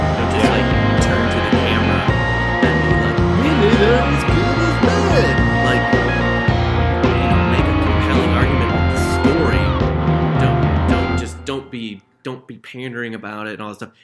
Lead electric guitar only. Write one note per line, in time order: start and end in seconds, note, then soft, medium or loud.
0.45 0.73 F5 medium
0.45 0.72 A#5 medium
0.73 0.99 F5 medium
0.73 0.99 A#5 medium
1.00 1.26 F5 medium
1.00 1.27 A#5 medium
1.27 1.53 F5 medium
1.27 1.54 G#5 medium
1.56 1.81 F5 medium
1.56 1.82 G#5 medium
1.82 2.08 F5 medium
1.82 2.10 G#5 medium
2.10 3.16 A#5 loud
3.45 3.73 C#5 medium
3.45 3.73 A#5 medium
3.72 3.98 F5 medium
3.72 4.00 G#5 loud
4.01 4.27 C#5 medium
4.01 4.29 F5 medium
4.31 4.83 F5 loud
5.12 5.24 G#5 medium
5.24 6.05 A#5 medium
6.08 6.21 G#5 medium
6.21 6.48 A#5 medium
7.04 7.30 D5 medium
7.04 7.29 F5 medium
7.30 7.57 D5 medium
7.30 7.58 F5 medium
7.59 7.85 G#4 medium
7.59 7.86 F5 loud
7.86 8.12 C5 medium
7.86 8.14 D#5 medium
8.14 8.39 C5 medium
8.14 8.40 D#5 loud
8.40 8.67 C5 medium
8.40 8.68 D#5 medium
8.69 9.77 F5 medium
10.91 11.17 F5 medium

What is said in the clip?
Don't just Yeah. like turn to the camera and be like, women are as good as men. Like, you know, make a compelling argument with the story. Don't don't just don't be don't be pandering about it and all that stuff.